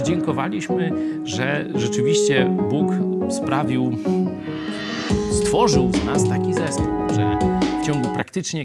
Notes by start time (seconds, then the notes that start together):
Already playing: F#3 G#3 D#4, downlifter
0.06 D#3 D#4 D#5
0.27 F#3 D#4 D#5
0.69 F#3 B3 F#4
0.90 D#4 D#5
1.11 D#3
1.32 F#3
1.53 G#3
1.74 D#3 G#3 G#4
1.95 G#3
2.37 F#3 C#4 F#4
2.58 G#3 D#4 G#4
2.79 D#3 F#3 F#4
3.00 G#3
3.21 A#3 C#4 C#5
3.42 D#3 D#4 D#5
3.63 G#3 D#4 D#5
4.05 F#3 C#4 F#4
4.26 D#4 D#5, reverse cymbal
4.47 D#3
4.68 G#3
4.89 A#3
5.10 G#1 D#3 G#3 G#4 F#5 B5, closed hi-hat, crash
5.31 G#1 F#3
5.41 closed hi-hat
5.73 G#1 F#3 B3 F#4, closed hi-hat
5.94 D#2 G#3 D#4 G#4, finger snap, snare
6.04 G#1
6.15 G#2 D#3 F#3 F#4, closed hi-hat
6.25 closed hi-hat
6.36 F#3
6.57 G#3 C#4 C#5, cross-stick, closed hi-hat
6.67 closed hi-hat
6.78 G#1 D#3 D#4 D#5, closed hi-hat
6.99 F#3 D#4 D#5
7.09 G#2, closed hi-hat
7.30 A#1
7.40 G#1 F#3 B3 F#4, closed hi-hat
7.62 D#4 D#5, finger snap, snare, closed hi-hat
7.83 D#3, closed hi-hat
7.93 closed hi-hat
8.04 F#3, closed hi-hat